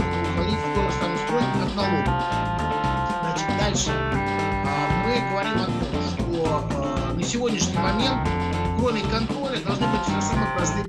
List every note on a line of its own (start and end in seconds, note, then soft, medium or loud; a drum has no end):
0.00 0.57 F2 medium
0.00 0.22 C3 medium
0.00 0.48 D3 medium
0.00 muted clean electric guitar stroke soft
0.00 high conga medium
0.00 low conga medium
0.11 snare soft
0.11 closed hi-hat soft
0.24 0.49 D#3 medium
0.24 0.39 F3 medium
0.24 0.38 C4 medium
0.24 0.38 D4 medium
0.24 0.37 A4 medium
0.24 closed hi-hat medium
0.37 muted clean electric guitar stroke soft
0.37 kick medium
0.37 closed hi-hat soft
0.37 high conga medium
0.49 1.32 D3 medium
0.49 muted clean electric guitar stroke soft
0.49 open hi-hat medium
0.49 low conga medium
0.64 0.76 D3 medium
0.64 0.77 C4 soft
0.64 0.77 D4 soft
0.64 0.77 A4 soft
0.75 0.96 C2 loud
0.75 0.90 D4 medium
0.75 0.89 D#4 medium
0.75 0.89 A4 medium
0.75 muted clean electric guitar stroke medium
0.75 kick medium
0.75 closed hi-hat medium
0.88 muted clean electric guitar stroke soft
0.88 snare soft
0.88 closed hi-hat soft
1.01 1.26 D3 medium
1.01 muted clean electric guitar stroke soft
1.01 snare soft
1.01 closed hi-hat soft
1.01 high conga medium
1.14 snare soft
1.14 closed hi-hat soft
1.14 high conga medium
1.27 1.41 D#3 medium
1.27 1.56 D#3 medium
1.27 muted clean electric guitar stroke soft
1.27 closed hi-hat medium
1.40 1.52 C3 medium
1.40 1.65 G3 medium
1.40 1.62 A3 medium
1.40 1.62 D4 medium
1.40 1.62 D#4 medium
1.40 1.62 G4 medium
1.40 snare medium
1.40 closed hi-hat soft
1.40 high conga medium
1.53 1.65 C3 loud
1.53 1.68 G3 medium
1.53 1.67 D4 medium
1.53 1.67 D#4 medium
1.53 1.66 A4 medium
1.53 open hi-hat medium
1.53 high conga medium
1.53 low conga medium
1.67 muted clean electric guitar stroke soft
1.67 kick medium
1.67 snare medium
1.67 closed hi-hat soft
1.79 2.00 G2 loud
1.79 2.04 D#3 medium
1.79 1.93 G3 medium
1.79 2.06 G3 medium
1.79 1.94 A3 medium
1.79 1.92 D4 medium
1.79 1.95 D4 medium
1.79 1.92 D#4 medium
1.79 1.95 D#4 medium
1.79 1.95 G4 medium
1.79 1.92 A4 medium
1.79 closed hi-hat medium
1.79 high conga medium
1.93 muted clean electric guitar stroke soft
2.05 2.16 C2 medium
2.05 2.29 C3 medium
2.05 2.55 F3 medium
2.05 2.20 A3 medium
2.05 2.20 D4 medium
2.05 2.20 D#4 medium
2.05 2.20 G4 medium
2.05 muted clean electric guitar stroke soft
2.05 kick medium
2.05 closed hi-hat medium
2.05 high conga medium
2.19 snare soft
2.19 closed hi-hat soft
2.30 2.59 A1 medium
2.30 2.44 G3 medium
2.30 2.46 A3 medium
2.30 2.44 D4 medium
2.30 2.46 D4 medium
2.30 2.43 D#4 medium
2.30 2.46 D#4 medium
2.30 2.43 A4 medium
2.30 closed hi-hat medium
2.34 2.47 F4 medium
2.44 muted clean electric guitar stroke soft
2.44 closed hi-hat soft
2.44 high conga medium
2.57 2.68 D#2 medium
2.57 3.39 F3 medium
2.57 3.11 A3 medium
2.57 3.11 D4 medium
2.57 3.11 D#4 medium
2.57 muted clean electric guitar stroke soft
2.57 closed hi-hat medium
2.57 low conga medium
2.61 3.12 A4 medium
2.70 2.83 D3 medium
2.70 2.82 D4 soft
2.70 2.82 D#4 soft
2.70 2.83 A4 soft
2.70 closed hi-hat soft
2.83 3.03 C2 loud
2.83 2.97 G3 medium
2.83 2.95 D4 medium
2.83 2.95 D#4 medium
2.83 2.95 A4 medium
2.83 kick medium
2.83 closed hi-hat medium
2.96 muted clean electric guitar stroke soft
2.96 closed hi-hat soft
3.09 muted clean electric guitar stroke soft
3.09 closed hi-hat medium
3.09 high conga medium
3.23 closed hi-hat soft
3.23 high conga medium
3.35 3.47 D#3 medium
3.35 3.63 G3 medium
3.35 muted clean electric guitar stroke soft
3.35 closed hi-hat medium
3.48 3.58 G2 medium
3.48 3.71 G3 medium
3.48 snare medium
3.48 closed hi-hat soft
3.60 3.81 C2 medium
3.60 3.74 G3 medium
3.60 3.73 D4 medium
3.60 3.73 D#4 medium
3.60 3.73 A4 medium
3.60 kick medium
3.60 closed hi-hat medium
3.60 high conga medium
3.60 low conga medium
3.74 muted clean electric guitar stroke soft
3.74 kick medium
3.74 snare medium
3.86 4.14 C2 loud
3.86 4.10 D#3 medium
3.86 4.00 G3 medium
3.86 4.40 A3 medium
3.86 4.16 A3 medium
3.86 3.99 D4 medium
3.86 4.40 D4 medium
3.86 3.99 D#4 medium
3.86 4.40 D#4 medium
3.86 4.40 G4 medium
3.86 3.99 A4 medium
3.86 closed hi-hat medium
3.86 high conga medium
4.00 muted clean electric guitar stroke soft
4.12 4.71 G2 medium
4.12 4.36 C3 medium
4.12 4.65 G3 medium
4.12 muted clean electric guitar stroke soft
4.12 kick medium
4.12 closed hi-hat medium
4.12 high conga medium
4.12 low conga medium
4.26 snare soft
4.26 closed hi-hat soft
4.38 4.62 D#3 medium
4.38 4.52 G3 medium
4.38 4.51 D4 medium
4.38 4.51 D#4 medium
4.38 4.50 A4 medium
4.38 closed hi-hat medium
4.51 muted clean electric guitar stroke soft
4.51 kick medium
4.51 closed hi-hat soft
4.64 5.39 G3 medium
4.64 muted clean electric guitar stroke soft
4.64 open hi-hat medium
4.64 high conga medium
4.64 low conga medium
4.77 4.89 D3 medium
4.77 4.90 D#4 soft
4.77 4.90 A4 soft
4.77 muted clean electric guitar stroke soft
4.90 5.10 A#1 loud
4.90 5.04 F3 medium
4.90 5.03 C4 medium
4.90 5.03 D4 medium
4.90 5.02 A4 medium
4.90 kick medium
4.90 closed hi-hat medium
4.90 low conga medium
5.03 muted clean electric guitar stroke soft
5.03 closed hi-hat soft
5.16 5.39 C3 medium
5.16 muted clean electric guitar stroke soft
5.16 closed hi-hat soft
5.16 high conga loud
5.30 closed hi-hat soft
5.42 5.54 D3 medium
5.42 5.59 A3 medium
5.42 muted clean electric guitar stroke soft
5.42 closed hi-hat medium
5.54 5.65 A#2 medium
5.54 5.78 F3 medium
5.54 5.75 A3 medium
5.54 5.75 C4 medium
5.54 5.75 D4 medium
5.54 5.75 F4 medium
5.54 snare medium
5.54 closed hi-hat soft
5.54 high conga medium
5.67 5.77 A#2 loud
5.67 5.81 F3 medium
5.67 5.81 C4 medium
5.67 5.80 D4 medium
5.67 5.80 A4 medium
5.67 open hi-hat medium
5.67 high conga medium
5.67 low conga medium
5.81 muted clean electric guitar stroke soft
5.81 kick medium
5.81 snare medium
5.81 closed hi-hat soft
5.93 6.13 F2 loud
5.93 6.17 D3 medium
5.93 6.07 F3 medium
5.93 6.07 A3 medium
5.93 6.07 C4 loud
5.93 6.08 C4 medium
5.93 6.07 D4 loud
5.93 6.08 D4 medium
5.93 6.08 F4 loud
5.93 6.06 A4 loud
5.93 closed hi-hat medium
5.93 high conga medium
6.06 muted clean electric guitar stroke soft
6.06 snare soft
6.18 6.29 A#1 medium
6.18 6.42 C3 medium
6.18 6.33 A3 medium
6.18 6.33 C4 medium
6.18 6.33 D4 medium
6.18 6.33 F4 loud
6.18 muted clean electric guitar stroke soft
6.18 kick medium
6.18 closed hi-hat medium
6.18 high conga medium
6.32 snare soft
6.32 closed hi-hat soft
6.44 6.70 A1 medium
6.44 6.68 D#3 medium
6.44 6.58 F3 medium
6.44 6.58 A3 medium
6.44 6.59 C4 medium
6.44 6.58 C4 medium
6.44 6.59 D4 medium
6.44 6.58 D4 medium
6.44 6.59 G4 medium
6.44 6.58 A4 medium
6.44 closed hi-hat medium
6.58 muted clean electric guitar stroke soft
6.58 closed hi-hat soft
6.70 6.80 D2 medium
6.70 7.23 A3 medium
6.70 7.23 C4 medium
6.70 7.24 D4 medium
6.70 7.24 F4 loud
6.70 muted clean electric guitar stroke soft
6.70 closed hi-hat medium
6.70 high conga medium
6.70 low conga medium
6.84 6.95 D3 medium
6.84 6.97 C4 soft
6.84 6.97 A4 medium
6.84 muted clean electric guitar stroke soft
6.84 closed hi-hat soft
6.96 7.16 A#1 loud
6.96 7.10 F3 medium
6.96 7.11 C4 medium
6.96 7.10 D4 medium
6.96 7.10 A4 medium
6.96 kick medium
6.96 closed hi-hat medium
6.96 low conga medium
7.09 muted clean electric guitar stroke soft
7.09 closed hi-hat soft
7.22 7.46 C3 medium
7.22 muted clean electric guitar stroke soft
7.22 snare soft
7.22 closed hi-hat medium
7.22 high conga medium
7.35 closed hi-hat soft
7.35 high conga medium
7.48 7.60 D3 medium
7.48 muted clean electric guitar stroke soft
7.48 snare soft
7.48 closed hi-hat medium
7.61 7.71 F2 medium
7.61 7.85 F3 medium
7.61 snare medium
7.61 closed hi-hat soft
7.61 high conga medium
7.73 7.94 A#1 medium
7.73 8.03 F3 medium
7.73 7.88 C4 medium
7.73 7.89 D4 medium
7.73 7.88 A4 medium
7.73 muted clean electric guitar stroke medium
7.73 kick medium
7.73 closed hi-hat medium
7.73 high conga medium
7.73 low conga medium
7.87 muted clean electric guitar stroke soft
7.87 kick medium
7.87 snare medium
7.99 8.25 A#1 medium
7.99 8.24 D3 medium
7.99 8.24 D#3 medium
7.99 8.14 F3 medium
7.99 8.53 A3 medium
7.99 8.53 C4 medium
7.99 8.14 C4 medium
7.99 8.53 D4 medium
7.99 8.14 D4 medium
7.99 8.53 F4 medium
7.99 8.13 A4 medium
7.99 snare soft
7.99 closed hi-hat medium
7.99 high conga medium
8.14 muted clean electric guitar stroke soft
8.24 8.84 F2 medium
8.24 8.50 D3 medium
8.24 muted clean electric guitar stroke soft
8.24 kick medium
8.24 snare soft
8.24 closed hi-hat medium
8.24 high conga medium
8.24 low conga medium
8.40 snare soft
8.40 closed hi-hat soft
8.51 8.77 D3 medium
8.51 8.75 D#3 medium
8.51 8.66 F3 medium
8.51 8.66 C4 medium
8.51 8.65 D4 medium
8.51 8.65 A4 medium
8.51 closed hi-hat medium
8.65 muted clean electric guitar stroke soft
8.65 kick medium
8.65 closed hi-hat soft
8.78 muted clean electric guitar stroke soft
8.78 open hi-hat medium
8.78 high conga medium
8.78 low conga medium
8.90 9.02 D3 medium
8.90 9.03 C4 soft
8.90 9.03 D4 medium
8.90 9.03 A4 medium
9.03 9.24 C2 loud
9.03 9.17 G3 medium
9.03 9.17 D4 medium
9.03 9.16 D#4 medium
9.03 9.16 A4 medium
9.03 kick medium
9.03 closed hi-hat medium
9.03 low conga medium
9.17 muted clean electric guitar stroke soft
9.17 snare soft
9.17 closed hi-hat soft
9.29 9.53 D3 medium
9.29 muted clean electric guitar stroke soft
9.29 snare soft
9.29 closed hi-hat medium
9.29 high conga medium
9.43 snare soft
9.43 closed hi-hat soft
9.43 high conga medium
9.55 9.67 D#3 medium
9.55 muted clean electric guitar stroke soft
9.55 closed hi-hat medium
9.67 9.78 C3 medium
9.67 9.91 G3 medium
9.67 9.88 G3 medium
9.67 9.89 A3 medium
9.67 9.89 D4 medium
9.67 9.89 D#4 medium
9.67 snare medium
9.67 closed hi-hat soft
9.67 high conga medium
9.80 9.91 C3 loud
9.80 10.11 F3 loud
9.80 9.95 G3 medium
9.80 9.95 D4 medium
9.80 9.95 D#4 medium
9.80 9.94 A4 medium
9.80 open hi-hat medium
9.80 high conga medium
9.80 low conga medium
9.93 muted clean electric guitar stroke soft
9.93 kick medium
9.93 snare medium
9.93 closed hi-hat soft
10.06 10.27 G2 loud
10.06 10.30 D#3 medium
10.06 10.34 D#3 medium
10.06 10.20 G3 medium
10.06 10.21 G3 medium
10.06 10.21 A3 medium
10.06 10.21 D4 medium
10.06 10.20 D4 medium
10.06 10.21 D#4 medium
10.06 10.20 D#4 medium
10.06 10.20 A4 medium
10.06 snare soft
10.06 closed hi-hat medium
10.06 high conga medium
10.19 muted clean electric guitar stroke soft
10.19 snare soft
10.32 10.42 C2 medium
10.32 10.56 C3 medium
10.32 10.58 C3 medium
10.32 10.47 G3 medium
10.32 10.47 A3 medium
10.32 10.47 D4 medium
10.32 10.47 F4 medium
10.32 muted clean electric guitar stroke soft
10.32 kick medium
10.32 snare soft
10.32 closed hi-hat soft
10.32 high conga loud
10.32 low conga medium
10.45 closed hi-hat soft
10.58 10.85 A1 medium
10.58 10.84 C3 medium
10.58 10.82 D#3 medium
10.58 10.72 G3 medium
10.58 10.72 A3 medium
10.58 10.72 D4 medium
10.58 10.73 D#4 medium
10.58 10.72 F4 medium
10.58 10.72 A4 medium
10.58 closed hi-hat medium
10.72 muted clean electric guitar stroke soft
10.72 closed hi-hat soft
10.72 high conga medium
10.84 closed hi-hat medium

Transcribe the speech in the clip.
уходить в ту же самую стройки от налогов. Значит, дальше. А, мы говорим о том, что а, на сегодняшний момент, кроме контроля, должны быть самые простые